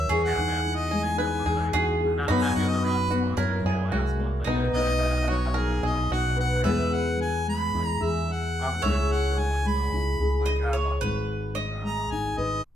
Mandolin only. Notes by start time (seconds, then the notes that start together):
Already playing: A#4
0.09 G#4
1.73 G#4
2.28 F#4
3.37 E4
4.44 D#4
6.64 B4
8.82 C#5
10.46 D#5
10.73 C#5
11.01 B4
11.55 D#5